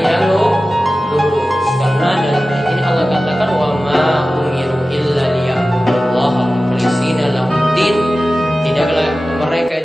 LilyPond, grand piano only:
<<
  \new Staff \with { instrumentName = "Grand piano" } { \time 6/8 \key f \phrygian \tempo 4. = 62 << { ges''16 aes''16 bes''16 aes''16 bes''16 c'''8 aes''16 bes''16 c'''16 aes''16 ges''16 | f''16 aes''16 ges''16 f''16 ges''16 f''16 ees''16 ges''16 f''16 a''8 r16 | r2 ees''8 f''16 a''16~ | a''16 r2 r8. |
\key e \major r2. | } \\ { r2. | r2. | <c' f' ges' a' ees''>4 r2 | <ces' ees' ges' a' d'' ees''>4 r8 <ces' des' ees' ges' a' ges''>4 r8 |
<b dis' e' gis' dis''>4 r8 <b d' e' gis' e''>4 r8 | } >> }
  \new Staff \with { instrumentName = "Grand piano" } { \clef bass \time 6/8 \key f \phrygian <ges bes c'>8 r2 r8 | <f c' ees'>4. <ges a ees'>8 r4 | r2. | ces4. r4. |
\key e \major gis4. e4. | }
>>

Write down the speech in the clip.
yang lurus karena dalam ayat ini Allah katakan wa ma umiru illa liya'budullaha mukhlishina lahuddin. Tidaklah mereka